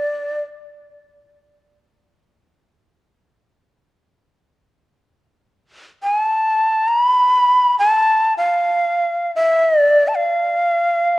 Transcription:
Already playing: D5
6.03 G#5
6.20 A5
6.88 A#5
7.03 B5
7.79 A5
8.38 F5
9.36 E5
9.79 D5
10.08 A5
10.16 F5

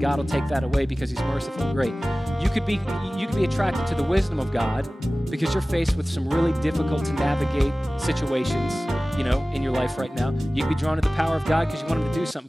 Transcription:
Already playing: D#2 F3 D4 D#4 G4
0.11 D#2 A#2, closed hi-hat, cabasa
0.31 D2 G3 D4 F4 G4 A#4, closed hi-hat, cabasa
0.55 D#2 A#2, cabasa
0.73 C2, kick, cross-stick, closed hi-hat, cabasa
0.96 D#2 A#2, closed hi-hat, cabasa
1.16 A#1 G3 C4 D4 F4 G4 A#4, closed hi-hat, cabasa
1.41 F4 G4, cabasa
1.56 F3 A#3 D4, closed hi-hat
1.60 G1 A#3 G4, cabasa
1.83 G2 D3 G3, closed hi-hat, cabasa
2.02 G1 A#3 D4 F4 G4 A#4, closed hi-hat, cabasa
2.26 F1 G2 D3, closed hi-hat, cabasa
2.45 G1, kick, cross-stick, closed hi-hat, cabasa
2.69 G2 D3 G3, closed hi-hat, cabasa
2.85 A#3 C4 D4 F4 A#4, closed hi-hat
2.89 A#3 G4, cabasa
3.11 G2 D3, muted clean electric guitar stroke, cabasa
3.28 D3 A#3
3.32 G#1 C4 G4, closed hi-hat, cabasa
3.55 G#2 D#3, closed hi-hat, cabasa
3.73 F1 G3 A#3 C4 D4 G4 A#4, closed hi-hat, cabasa
3.78 A#3
3.98 G#2 D#3, cabasa
4.17 G1 G#3, kick, cross-stick, closed hi-hat, cabasa
4.40 G#2 D#3, closed hi-hat, cabasa
4.59 G#1 G3 A#3 C4 D4 G4 A#4, closed hi-hat, cabasa
4.83 D4 G4, cabasa
5.00 A#1 D3 A#3 C4, closed hi-hat, cabasa
5.06 G4
5.12 G#4
5.26 A#2 F3, closed hi-hat, cabasa
5.45 C2 G#3 C4 D4 G#4 A#4, closed hi-hat, cabasa
5.69 C2 D4 G#4, closed hi-hat, cabasa
5.88 F2, kick, cross-stick, closed hi-hat, cabasa
6.12 A#2 F3, closed hi-hat, cabasa
6.31 D2 G#3 C4 D4 G#4 A#4, closed hi-hat, cabasa
6.55 A#2 F3, cabasa
6.71 F3 D4, cabasa
6.75 D#2 A#3 D#4 G4, closed hi-hat
6.98 D#2 A#2 G3, closed hi-hat, cabasa
7.16 D2 G3 C4 D4 F4 G4 A#4, closed hi-hat, cabasa
7.41 D#2 A#2, cabasa
7.60 C2, kick, cross-stick, closed hi-hat, cabasa
7.83 D#2 A#2, closed hi-hat, cabasa
7.87 A#3
8.02 A#1 G3 D4 F4 G4 A#4, closed hi-hat, cabasa
8.07 C4
8.26 F4 G4, closed hi-hat, cabasa
8.42 G1 F3 A#3, closed hi-hat, cabasa
8.47 D4 F4 G4
8.69 G2 D3, closed hi-hat, cabasa
8.88 G1 A#3 D4 F4 G4 A#4, closed hi-hat, cabasa
9.12 F1 G2 D3, cabasa
9.31 G1 F4, kick, cross-stick, closed hi-hat, cabasa
9.54 G2 D3, closed hi-hat, cabasa
9.74 A#3 D4 F4 G4 A#4, closed hi-hat, cabasa
9.97 G2 D3, muted clean electric guitar stroke, cabasa
10.15 D#3 A#3 B3, closed hi-hat, cabasa
10.19 G#1 G4
10.25 C4
10.40 G#2 D#3, closed hi-hat, cabasa
10.60 F1 G3 A#3 C4 D4 G4 A#4, closed hi-hat, cabasa
10.83 G#2 D#3, cabasa
11.03 G1 G4, kick, cross-stick, closed hi-hat, cabasa
11.26 G#2 D#3, closed hi-hat, cabasa
11.45 G#1 G3 A#3 C4 D4 D#4 G4 A#4, closed hi-hat, cabasa
11.69 D4 G4, cabasa
11.86 D3 A#3, closed hi-hat, cabasa
11.90 A#1 C4 G#4
12.12 A#2 F3, closed hi-hat, cabasa

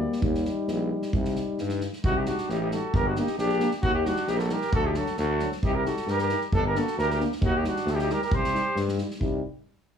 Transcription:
Already playing: G3 A#3 D5
0.12 snare
0.21 D#2 G3 D#4, kick
0.35 snare
0.45 snare
0.67 A#1, snare
1.02 snare
1.13 C2 G3 D#4, kick
1.25 snare
1.36 snare
1.58 G2, snare
1.69 snare
1.80 snare
1.93 snare
2.04 C2 D#4 F#4, kick
2.16 D#4 G4
2.26 G3 D4 D#4 F#4, snare
2.38 snare
2.49 A1 D#4 G4, snare
2.60 D#4 G4
2.71 G3 D#4 F#4 A4, snare
2.94 G1 G4 A#4, kick
3.07 D4 F#4
3.16 A#3 D4 D#4 G4, snare
3.27 snare
3.38 A#1 D4 G4, snare
3.49 snare
3.60 A#3 D4, snare
3.71 snare
3.82 D#2 D#4 F#4, kick
3.94 D#4 G4
4.05 G3 D4 D#4 F#4, snare
4.16 snare
4.27 A#1 D#4 G4, snare
4.36 F#4 G4 A4 A#4, snare
4.49 G3 D#4 G4 A#4, snare
4.61 snare
4.73 D2 F#4 A4, kick
4.84 D#4 G4
4.94 F#3 D4 F#4 A4, snare
5.06 snare
5.17 D2 F#4 A4, snare
5.39 F#3 D4, snare
5.52 snare
5.63 C2 D#4 G4, kick
5.74 G4 A#4
5.86 G3 D#4 F#4 A4, snare
5.97 snare
6.07 G2 G4 A#4, snare
6.18 G4 A#4, snare
6.29 G3 D#4, snare
6.41 snare
6.53 G1 D4 A4, kick
6.67 G4 A#4
6.75 A#3 D4 F#4 A4, snare
6.87 snare
6.98 D2 G4 A#4, snare
7.10 G4 A#4, snare
7.20 A#3 D4, snare
7.32 snare
7.41 D#2 D#4 F#4, kick
7.56 D#4 G4
7.64 G3 D#4 F#4, snare
7.68 D4
7.76 snare
7.86 D2, snare
7.90 F#4 A4
7.94 D#4 G4
7.99 D#4 G4, snare
8.09 G3 D#4 G4 A#4, snare
8.22 G4 A#4, snare
8.32 C2 G4 C5, kick
8.44 snare
8.53 G3 D#4, snare
8.75 G2, snare
8.88 snare
8.98 G3 D#4, snare
9.10 snare
9.20 C2 G3 D#4, kick

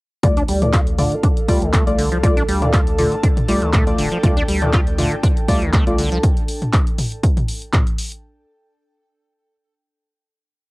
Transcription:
0.23 D2 D3 A3 D4 F4 A4 D5, kick, closed hi-hat
0.31 A4
0.35 D4 F5, closed hi-hat
0.48 D2 G3, open hi-hat
0.62 D#3 A3 F4 D5, closed hi-hat, mid tom
0.73 F4, kick, clap, closed hi-hat
0.79 A5
0.87 closed hi-hat
0.98 D3 A3 F4 D5, open hi-hat, mid tom
1.12 D#3, closed hi-hat
1.23 D4, kick, closed hi-hat
1.37 closed hi-hat
1.48 D2 G3 A3 F4 D5, kick, open hi-hat
1.62 D2 D#3, closed hi-hat
1.73 A3, kick, clap, closed hi-hat
1.87 C2 A3 F4 D5, closed hi-hat
1.98 D3, open hi-hat
2.12 F3, closed hi-hat
2.23 D3 A3 F4 D5, kick, closed hi-hat
2.37 D4, closed hi-hat
2.48 D2 G3, open hi-hat
2.62 D#3 A3 F4 D5, closed hi-hat, mid tom
2.73 F4, kick, clap, closed hi-hat
2.87 closed hi-hat
2.98 D3 A3 F4 D5, open hi-hat, mid tom
3.12 D#3, closed hi-hat
3.23 D4, kick, closed hi-hat
3.37 closed hi-hat, mid tom
3.48 C2 G3 A3 F4 D5, open hi-hat
3.52 G5
3.62 D2 D#3, closed hi-hat
3.73 A3, kick, clap, closed hi-hat, mid tom
3.87 A3 F4 D5, closed hi-hat
3.98 D1 D3, open hi-hat
4.12 F3, closed hi-hat
4.23 D2 D3 A3 F4 D5, kick, closed hi-hat
4.37 D4, closed hi-hat
4.48 D2 G3, open hi-hat
4.62 D#3 A3 F4 D5, closed hi-hat, mid tom
4.73 F4, kick, clap, closed hi-hat
4.87 closed hi-hat
4.98 D3 A3 F4 D5, open hi-hat, mid tom
5.12 D#3, closed hi-hat
5.23 D4, kick, closed hi-hat
5.37 closed hi-hat
5.48 D2 G3 A3 F4 D5, kick, open hi-hat
5.62 D2 D#3, closed hi-hat
5.73 A3, kick, clap, closed hi-hat
5.87 C2 A3 F4 D5, closed hi-hat
5.98 D3, open hi-hat
6.12 F3, closed hi-hat
6.23 kick, closed hi-hat
6.37 closed hi-hat
6.48 open hi-hat
6.62 closed hi-hat, mid tom
6.73 kick, clap, closed hi-hat
6.87 closed hi-hat
6.98 open hi-hat, mid tom
7.12 closed hi-hat
7.23 kick, closed hi-hat
7.37 closed hi-hat, mid tom
7.48 open hi-hat
7.62 closed hi-hat
7.73 kick, clap, closed hi-hat, mid tom
7.87 closed hi-hat
7.98 open hi-hat
8.12 closed hi-hat

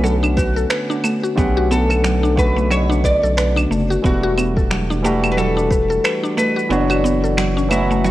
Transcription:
Already playing: B1 D3 A3 B3 C#4 F#4 F#5
0.03 F#3 A4, shaker
0.23 D4, claves, shaker
0.37 F#4 B4, kick, shaker
0.57 A4, shaker
0.70 B4, finger snap, shaker
0.90 D4, shaker
1.04 A3, claves, shaker
1.23 F#4, shaker
1.36 B1 D3 A3 B3 C#4 G4 F#5, kick, shaker
1.57 F#4
1.71 B3 A4, shaker
1.90 A4, claves, shaker
2.04 F#3, finger snap, shaker
2.23 D4, shaker
2.35 C#3 D3 A3 B3 B4, kick, shaker
2.40 F#4
2.57 A3, shaker
2.71 F#3 C#5, claves, shaker
2.90 D4, shaker
3.04 B4 D5, kick, shaker
3.23 B1 A4, shaker
3.37 B4, finger snap, shaker
3.56 D4, claves, shaker
3.70 F#1 A3, shaker
3.90 F#4, shaker
4.02 E1 E3 G3 A3 B3 D4 F#4, kick, shaker
4.06 F#4
4.23 F#4
4.37 B3, claves, shaker
4.56 A4, kick, shaker
4.70 F#3, finger snap, shaker
4.90 D4, shaker
5.02 E3 G3 A3 D4 F#4 G4, shaker
5.24 A3, claves, shaker
5.32 B4
5.37 F#3 A4, shaker
5.57 D4, shaker
5.70 B4, kick, shaker
5.90 A4, shaker
6.04 B4, finger snap, claves, shaker
6.23 D4, shaker
6.37 A3 B4, shaker
6.56 F#4, shaker
6.69 F#1 E3 F#3 B3 D4 F#4 C#5, shaker
6.90 F#4, claves, shaker
7.04 B3, shaker
7.24 A4, shaker
7.37 F#3, finger snap, shaker
7.57 C#4, shaker
7.69 E3 F#3 A3 B3 C#4 E4, claves, shaker
7.73 F#4
7.91 A3, shaker
8.04 F#3 F#4, shaker

